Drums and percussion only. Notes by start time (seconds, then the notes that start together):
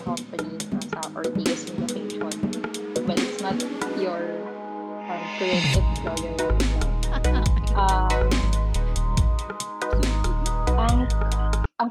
0.07 high conga
0.17 closed hi-hat
0.39 cross-stick, closed hi-hat
0.60 kick, closed hi-hat
0.72 high conga, low conga
0.82 closed hi-hat
0.93 kick, cross-stick
1.03 closed hi-hat
1.24 closed hi-hat, high conga
1.35 low conga
1.46 snare, closed hi-hat
1.67 closed hi-hat
1.78 high conga
1.89 closed hi-hat
2.10 closed hi-hat
2.21 cross-stick
2.31 kick, closed hi-hat
2.43 high conga, low conga
2.53 closed hi-hat
2.64 kick, cross-stick
2.74 closed hi-hat
2.96 closed hi-hat, high conga
3.07 low conga
3.17 snare, closed hi-hat
3.39 closed hi-hat
3.51 high conga
3.60 closed hi-hat
3.82 cross-stick, closed hi-hat
5.53 high tom
5.64 mid tom
5.74 kick, closed hi-hat
5.96 closed hi-hat
6.07 cross-stick
6.17 closed hi-hat
6.39 closed hi-hat
6.50 cross-stick
6.60 snare, closed hi-hat
6.81 cross-stick, closed hi-hat
7.03 closed hi-hat
7.24 closed hi-hat
7.46 kick, closed hi-hat
7.67 closed hi-hat
7.78 cross-stick
7.89 closed hi-hat
8.10 closed hi-hat
8.21 cross-stick
8.32 snare, closed hi-hat
8.53 closed hi-hat
8.74 closed hi-hat
8.96 closed hi-hat
9.17 kick, closed hi-hat
9.39 closed hi-hat
9.50 cross-stick
9.60 closed hi-hat
9.82 closed hi-hat
9.93 cross-stick
10.03 snare, closed hi-hat
10.24 cross-stick, closed hi-hat
10.46 closed hi-hat
10.67 closed hi-hat
10.89 kick, closed hi-hat
11.10 closed hi-hat
11.21 cross-stick
11.32 closed hi-hat
11.53 cross-stick, closed hi-hat